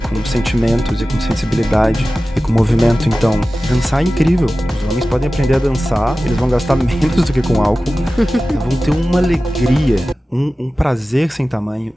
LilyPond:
<<
  \new Staff \with { instrumentName = "Synth drone" } { \clef bass \time 4/4 \key ees \dorian \tempo 4 = 142 <f c'>1~ | <f c'>1 | <f c'>1~ | <f c'>1~ |
<f c'>1~ | <f c'>1 | }
  \new Staff \with { instrumentName = "Synth arpeggio sound" } { \clef bass \time 4/4 \key ees \dorian r16 ees16 des16 r16 f16 r16 ees16 ees'16 r16 ees16 des16 r16 f16 r16 ees16 ees'16 | r16 ees16 des16 r16 f16 r16 ees16 ees'16 r16 ees16 ees16 bes16 ees16 r16 ees16 f16 | r16 f16 ees16 f16 r8 f16 f'16 r16 f16 ees16 f16 r8 f16 f'16 | r16 f16 ees16 f16 r8 f16 f'16 r16 f16 ees16 f16 r8 f16 f'16 |
r16 f16 ees16 f16 r8 f16 f'16 r16 f16 ees16 f16 r8 f16 f'16 | r16 f16 ees16 f16 r8 f16 f'16 r16 f16 f16 f16 r8 f16 f16 | }
  \new Staff \with { instrumentName = "Sub bass" } { \clef bass \time 4/4 \key ees \dorian r8 ees,,16 ees,,16 r8 ees,,16 ees,,16 r8 ees,,16 ees,,16 r16 ees,,16 r16 ees,,16 | r8 ees,,16 ees,,16 r8 ees,,16 ees,,16 r8 ees,,16 ees,,16 r16 ees,,16 r16 ees,,16 | r8 f,,16 f,,16 r8 f,,16 f,,16 r8 f,,16 f,,16 r16 f,,16 r16 f,,16 | r8 f,,16 f,,16 r8 f,,16 f,,16 r8 f,,16 f,,16 r16 f,,16 r16 f,,16 |
r8 f,,16 f,,16 r8 f,,16 f,,16 r8 f,,16 f,,16 r16 f,,16 r16 f,,16 | r8 f,,16 f,,16 r8 f,,16 f,,16 r8 f,,16 f,,16 r16 f,,16 r16 f,,16 | }
  \new DrumStaff \with { instrumentName = "Drums" } \drummode { \time 4/4 <hh bd>16 <hh sn>16 <hh hho sn>16 hh16 <hh bd sn>16 <hh sn>16 <hh hho>16 hh16 <hh bd>16 hh16 <hh hho>16 hh16 <hh bd sn>16 <hh sn>16 <hh hho>16 <hh sn>16 | <hh bd>16 hh16 <hh hho sn>16 <hh sn>16 <hh bd sn>16 hh16 <hh hho bd>16 hh16 <hh bd>16 <hho sn>16 <hh hho sn>16 <hh sn>16 hh16 <hh sn>16 <hho sn>16 hh16 | <cymc hh bd toml>16 <hh sn>16 <hh hho sn>16 hh16 <hh bd sn>16 <hh sn>16 <hh hho>16 hh16 <hh bd>16 hh16 <hh hho>16 hh16 <hh bd sn>16 <hh sn toml>16 <hh hho>16 <hh sn toml>16 | <hh bd toml>16 hh16 <hh hho>16 hh16 <hh bd sn>16 hh16 <hh hho>16 hh16 <hh bd>16 <hho sn>16 <hh hho>16 <hh sn>16 <hh bd sn>16 <hh sn toml>16 <hh hho>16 <hh sn toml>16 |
<hh bd toml>16 <hh sn>16 <hh hho sn>16 hh16 <hh bd sn>16 <hh sn>16 <hh hho>16 hh16 <hh bd>16 hh16 <hh hho>16 hh16 <hh bd sn>16 <hh sn toml>16 <hh hho>16 <hh sn toml>16 | <hh bd toml>16 hh16 <hh hho>16 hh16 <hh bd sn>16 hh16 <hh hho>16 hh16 <hh bd>16 <hho sn>16 <hh hho>16 <hh sn>16 <hh bd sn>16 <hh sn toml>16 <hh hho>16 <hh sn toml>16 | }
>>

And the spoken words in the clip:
com sentimentos e com sensibilidade e com movimento. Então, dançar é incrível. Os homens podem aprender a dançar, eles vão gastar menos do que com álcool, vão ter uma alegria, um, um prazer sem tamanho.